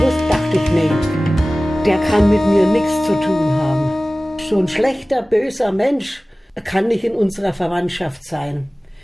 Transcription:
0, 0, Header, 1, 5, 480
1, 0, Start_track
1, 0, Tempo, 352941
1, 1863, Time_signature, 4, 2, 24, 8
1, 11436, End_track
2, 0, Start_track
2, 0, Title_t, "Grand piano"
2, 0, Program_c, 0, 0
2, 1218, Note_on_c, 0, 51, 92
2, 1223, Note_on_c, 0, 55, 71
2, 1226, Note_on_c, 0, 60, 86
2, 1240, Note_on_c, 0, 61, 82
2, 1240, Note_on_c, 0, 65, 97
2, 1831, Note_off_c, 0, 51, 0
2, 1833, Note_off_c, 0, 55, 0
2, 1834, Note_off_c, 0, 60, 0
2, 1841, Note_off_c, 0, 61, 0
2, 1841, Note_off_c, 0, 65, 0
2, 1872, Note_on_c, 0, 39, 71
2, 1878, Note_on_c, 0, 55, 59
2, 1888, Note_on_c, 0, 51, 59
2, 1898, Note_on_c, 0, 58, 65
2, 1903, Note_on_c, 0, 61, 65
2, 1913, Note_on_c, 0, 65, 77
2, 2373, Note_on_c, 0, 70, 44
2, 2478, Note_on_c, 0, 73, 49
2, 2592, Note_on_c, 0, 77, 41
2, 2719, Note_on_c, 0, 82, 39
2, 2850, Note_on_c, 0, 85, 38
2, 2991, Note_on_c, 0, 89, 40
2, 3154, Note_on_c, 0, 94, 35
2, 7702, Note_off_c, 0, 70, 0
2, 7747, Note_off_c, 0, 39, 0
2, 7750, Note_off_c, 0, 55, 0
2, 7755, Note_off_c, 0, 51, 0
2, 7755, Note_off_c, 0, 73, 0
2, 7760, Note_off_c, 0, 58, 0
2, 7762, Note_off_c, 0, 61, 0
2, 7767, Note_off_c, 0, 65, 0
2, 7812, Note_off_c, 0, 77, 0
2, 7876, Note_off_c, 0, 82, 0
2, 7941, Note_off_c, 0, 85, 0
2, 8012, Note_off_c, 0, 89, 0
2, 8093, Note_off_c, 0, 94, 0
2, 11436, End_track
3, 0, Start_track
3, 0, Title_t, "Tenor saxophone"
3, 0, Program_c, 1, 66
3, 0, Note_on_c, 1, 63, 100
3, 700, Note_off_c, 1, 63, 0
3, 754, Note_on_c, 1, 63, 90
3, 1651, Note_off_c, 1, 63, 0
3, 1877, Note_on_c, 1, 63, 97
3, 6743, Note_off_c, 1, 63, 0
3, 11436, End_track
4, 0, Start_track
4, 0, Title_t, "Upright bass"
4, 0, Program_c, 2, 32
4, 0, Note_on_c, 2, 39, 92
4, 407, Note_off_c, 2, 39, 0
4, 428, Note_on_c, 2, 46, 85
4, 891, Note_off_c, 2, 46, 0
4, 901, Note_on_c, 2, 44, 97
4, 1367, Note_off_c, 2, 44, 0
4, 1377, Note_on_c, 2, 43, 89
4, 1845, Note_off_c, 2, 43, 0
4, 1866, Note_on_c, 2, 39, 94
4, 7689, Note_off_c, 2, 39, 0
4, 11436, End_track
5, 0, Start_track
5, 0, Title_t, "Drums"
5, 257, Note_on_c, 9, 51, 44
5, 393, Note_off_c, 9, 51, 0
5, 425, Note_on_c, 9, 36, 25
5, 429, Note_on_c, 9, 44, 70
5, 429, Note_on_c, 9, 51, 77
5, 561, Note_off_c, 9, 36, 0
5, 565, Note_off_c, 9, 44, 0
5, 565, Note_off_c, 9, 51, 0
5, 738, Note_on_c, 9, 51, 52
5, 874, Note_off_c, 9, 51, 0
5, 899, Note_on_c, 9, 51, 66
5, 904, Note_on_c, 9, 36, 24
5, 1035, Note_off_c, 9, 51, 0
5, 1040, Note_off_c, 9, 36, 0
5, 1382, Note_on_c, 9, 44, 58
5, 1518, Note_off_c, 9, 44, 0
5, 1543, Note_on_c, 9, 48, 61
5, 1679, Note_off_c, 9, 48, 0
5, 1710, Note_on_c, 9, 48, 87
5, 1846, Note_off_c, 9, 48, 0
5, 1868, Note_on_c, 9, 36, 55
5, 1876, Note_on_c, 9, 49, 62
5, 2004, Note_off_c, 9, 36, 0
5, 2012, Note_off_c, 9, 49, 0
5, 2833, Note_on_c, 9, 38, 58
5, 2969, Note_off_c, 9, 38, 0
5, 2985, Note_on_c, 9, 36, 74
5, 3121, Note_off_c, 9, 36, 0
5, 11436, End_track
0, 0, End_of_file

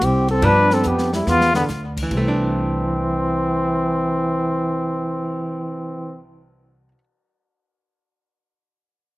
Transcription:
0, 0, Header, 1, 7, 480
1, 0, Start_track
1, 0, Key_signature, 0, "major"
1, 0, Tempo, 417537
1, 508, Time_signature, 4, 2, 24, 8
1, 10546, End_track
2, 0, Start_track
2, 0, Title_t, "Trumpet"
2, 0, Program_c, 0, 56
2, 52, Note_on_c, 0, 67, 70
2, 348, Note_off_c, 0, 67, 0
2, 354, Note_on_c, 0, 69, 93
2, 515, Note_on_c, 0, 71, 103
2, 532, Note_off_c, 0, 69, 0
2, 846, Note_on_c, 0, 69, 83
2, 864, Note_off_c, 0, 71, 0
2, 1005, Note_on_c, 0, 67, 75
2, 1023, Note_off_c, 0, 69, 0
2, 1313, Note_off_c, 0, 67, 0
2, 1320, Note_on_c, 0, 64, 83
2, 1483, Note_on_c, 0, 65, 111
2, 1500, Note_off_c, 0, 64, 0
2, 1779, Note_off_c, 0, 65, 0
2, 1786, Note_on_c, 0, 59, 84
2, 1882, Note_off_c, 0, 59, 0
2, 2444, Note_on_c, 0, 60, 83
2, 7148, Note_off_c, 0, 60, 0
2, 10546, End_track
3, 0, Start_track
3, 0, Title_t, "Trombone"
3, 0, Program_c, 1, 57
3, 32, Note_on_c, 1, 60, 65
3, 344, Note_off_c, 1, 60, 0
3, 351, Note_on_c, 1, 60, 73
3, 509, Note_on_c, 1, 62, 81
3, 526, Note_off_c, 1, 60, 0
3, 826, Note_on_c, 1, 60, 75
3, 843, Note_off_c, 1, 62, 0
3, 966, Note_on_c, 1, 59, 67
3, 983, Note_off_c, 1, 60, 0
3, 1290, Note_off_c, 1, 59, 0
3, 1297, Note_on_c, 1, 55, 68
3, 1450, Note_on_c, 1, 59, 79
3, 1467, Note_off_c, 1, 55, 0
3, 1757, Note_off_c, 1, 59, 0
3, 1764, Note_on_c, 1, 50, 64
3, 1923, Note_off_c, 1, 50, 0
3, 2427, Note_on_c, 1, 52, 68
3, 7139, Note_off_c, 1, 52, 0
3, 10546, End_track
4, 0, Start_track
4, 0, Title_t, "Hollow-body jazz guitar"
4, 0, Program_c, 2, 26
4, 485, Note_on_c, 2, 53, 55
4, 496, Note_on_c, 2, 62, 59
4, 498, Note_on_c, 2, 59, 61
4, 1838, Note_off_c, 2, 53, 0
4, 1844, Note_off_c, 2, 62, 0
4, 1845, Note_off_c, 2, 59, 0
4, 2331, Note_on_c, 2, 52, 61
4, 2497, Note_on_c, 2, 57, 67
4, 2623, Note_on_c, 2, 62, 61
4, 7911, Note_off_c, 2, 52, 0
4, 8025, Note_off_c, 2, 57, 0
4, 8088, Note_off_c, 2, 62, 0
4, 10546, End_track
5, 0, Start_track
5, 0, Title_t, "Upright bass"
5, 0, Program_c, 3, 32
5, 13, Note_on_c, 3, 36, 84
5, 479, Note_off_c, 3, 36, 0
5, 486, Note_on_c, 3, 43, 93
5, 962, Note_off_c, 3, 43, 0
5, 982, Note_on_c, 3, 41, 84
5, 1449, Note_off_c, 3, 41, 0
5, 1458, Note_on_c, 3, 40, 92
5, 1927, Note_off_c, 3, 40, 0
5, 1939, Note_on_c, 3, 38, 83
5, 2408, Note_off_c, 3, 38, 0
5, 2424, Note_on_c, 3, 36, 84
5, 7943, Note_off_c, 3, 36, 0
5, 10546, End_track
6, 0, Start_track
6, 0, Title_t, "Cymbal swell"
6, 2757, Note_on_c, 9, 59, 45
6, 6174, Note_off_c, 9, 59, 0
6, 10546, End_track
7, 0, Start_track
7, 0, Title_t, "Drums"
7, 16, Note_on_c, 9, 44, 58
7, 16, Note_on_c, 9, 51, 61
7, 131, Note_off_c, 9, 44, 0
7, 131, Note_off_c, 9, 51, 0
7, 326, Note_on_c, 9, 51, 45
7, 441, Note_off_c, 9, 51, 0
7, 485, Note_on_c, 9, 51, 58
7, 600, Note_off_c, 9, 51, 0
7, 809, Note_on_c, 9, 38, 62
7, 924, Note_off_c, 9, 38, 0
7, 959, Note_on_c, 9, 44, 68
7, 1074, Note_off_c, 9, 44, 0
7, 1128, Note_on_c, 9, 38, 46
7, 1243, Note_off_c, 9, 38, 0
7, 1298, Note_on_c, 9, 38, 67
7, 1413, Note_off_c, 9, 38, 0
7, 1458, Note_on_c, 9, 38, 63
7, 1573, Note_off_c, 9, 38, 0
7, 1619, Note_on_c, 9, 38, 67
7, 1734, Note_off_c, 9, 38, 0
7, 1774, Note_on_c, 9, 38, 76
7, 1889, Note_off_c, 9, 38, 0
7, 1934, Note_on_c, 9, 44, 50
7, 1939, Note_on_c, 9, 38, 49
7, 2049, Note_off_c, 9, 44, 0
7, 2054, Note_off_c, 9, 38, 0
7, 2263, Note_on_c, 9, 36, 76
7, 2267, Note_on_c, 9, 49, 69
7, 2378, Note_off_c, 9, 36, 0
7, 2382, Note_off_c, 9, 49, 0
7, 2425, Note_on_c, 9, 36, 59
7, 2425, Note_on_c, 9, 49, 54
7, 2539, Note_off_c, 9, 36, 0
7, 2540, Note_off_c, 9, 49, 0
7, 10546, End_track
0, 0, End_of_file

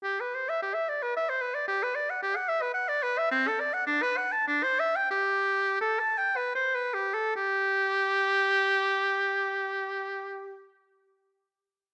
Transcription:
0, 0, Header, 1, 2, 480
1, 0, Start_track
1, 0, Key_signature, 1, "major"
1, 0, Tempo, 572519
1, 43, Time_signature, 3, 2, 24, 8
1, 520, Tempo, 531915
1, 2440, Tempo, 574163
1, 3880, Tempo, 645161
1, 4360, Tempo, 714286
1, 5320, Tempo, 780234
1, 8638, End_track
2, 0, Start_track
2, 0, Title_t, "Oboe"
2, 0, Program_c, 0, 68
2, 30, Note_on_c, 0, 67, 56
2, 172, Note_on_c, 0, 71, 44
2, 185, Note_off_c, 0, 67, 0
2, 290, Note_on_c, 0, 72, 43
2, 302, Note_off_c, 0, 71, 0
2, 412, Note_on_c, 0, 76, 48
2, 424, Note_off_c, 0, 72, 0
2, 518, Note_off_c, 0, 76, 0
2, 523, Note_on_c, 0, 67, 51
2, 627, Note_on_c, 0, 76, 51
2, 641, Note_off_c, 0, 67, 0
2, 763, Note_on_c, 0, 74, 46
2, 777, Note_off_c, 0, 76, 0
2, 884, Note_on_c, 0, 71, 50
2, 898, Note_off_c, 0, 74, 0
2, 1001, Note_off_c, 0, 71, 0
2, 1011, Note_on_c, 0, 76, 59
2, 1128, Note_on_c, 0, 72, 53
2, 1141, Note_off_c, 0, 76, 0
2, 1236, Note_on_c, 0, 71, 48
2, 1249, Note_off_c, 0, 72, 0
2, 1352, Note_on_c, 0, 74, 51
2, 1365, Note_off_c, 0, 71, 0
2, 1468, Note_off_c, 0, 74, 0
2, 1473, Note_on_c, 0, 67, 69
2, 1612, Note_on_c, 0, 71, 59
2, 1625, Note_off_c, 0, 67, 0
2, 1722, Note_on_c, 0, 74, 56
2, 1736, Note_off_c, 0, 71, 0
2, 1857, Note_on_c, 0, 78, 60
2, 1870, Note_off_c, 0, 74, 0
2, 1963, Note_off_c, 0, 78, 0
2, 1968, Note_on_c, 0, 67, 69
2, 2087, Note_on_c, 0, 78, 64
2, 2100, Note_off_c, 0, 67, 0
2, 2206, Note_on_c, 0, 76, 65
2, 2219, Note_off_c, 0, 78, 0
2, 2321, Note_on_c, 0, 71, 58
2, 2335, Note_off_c, 0, 76, 0
2, 2428, Note_off_c, 0, 71, 0
2, 2433, Note_on_c, 0, 78, 71
2, 2556, Note_on_c, 0, 74, 69
2, 2568, Note_off_c, 0, 78, 0
2, 2677, Note_on_c, 0, 71, 65
2, 2690, Note_off_c, 0, 74, 0
2, 2804, Note_on_c, 0, 76, 70
2, 2816, Note_off_c, 0, 71, 0
2, 2907, Note_off_c, 0, 76, 0
2, 2912, Note_on_c, 0, 60, 78
2, 3052, Note_on_c, 0, 69, 64
2, 3065, Note_off_c, 0, 60, 0
2, 3154, Note_on_c, 0, 74, 65
2, 3167, Note_off_c, 0, 69, 0
2, 3267, Note_on_c, 0, 78, 75
2, 3279, Note_off_c, 0, 74, 0
2, 3373, Note_off_c, 0, 78, 0
2, 3378, Note_on_c, 0, 62, 85
2, 3507, Note_on_c, 0, 71, 71
2, 3520, Note_off_c, 0, 62, 0
2, 3629, Note_on_c, 0, 78, 67
2, 3641, Note_off_c, 0, 71, 0
2, 3756, Note_on_c, 0, 81, 71
2, 3769, Note_off_c, 0, 78, 0
2, 3879, Note_off_c, 0, 81, 0
2, 3884, Note_on_c, 0, 62, 78
2, 4001, Note_on_c, 0, 72, 68
2, 4012, Note_off_c, 0, 62, 0
2, 4123, Note_on_c, 0, 76, 60
2, 4135, Note_off_c, 0, 72, 0
2, 4245, Note_on_c, 0, 79, 63
2, 4256, Note_off_c, 0, 76, 0
2, 4350, Note_off_c, 0, 79, 0
2, 4355, Note_on_c, 0, 67, 67
2, 4813, Note_off_c, 0, 67, 0
2, 4827, Note_on_c, 0, 69, 67
2, 4949, Note_on_c, 0, 81, 62
2, 4959, Note_off_c, 0, 69, 0
2, 5075, Note_on_c, 0, 79, 56
2, 5085, Note_off_c, 0, 81, 0
2, 5198, Note_on_c, 0, 71, 52
2, 5209, Note_off_c, 0, 79, 0
2, 5321, Note_off_c, 0, 71, 0
2, 5324, Note_on_c, 0, 72, 60
2, 5445, Note_on_c, 0, 71, 53
2, 5454, Note_off_c, 0, 72, 0
2, 5564, Note_on_c, 0, 67, 48
2, 5573, Note_off_c, 0, 71, 0
2, 5687, Note_on_c, 0, 69, 54
2, 5696, Note_off_c, 0, 67, 0
2, 5811, Note_off_c, 0, 69, 0
2, 5823, Note_on_c, 0, 67, 80
2, 7852, Note_off_c, 0, 67, 0
2, 8638, End_track
0, 0, End_of_file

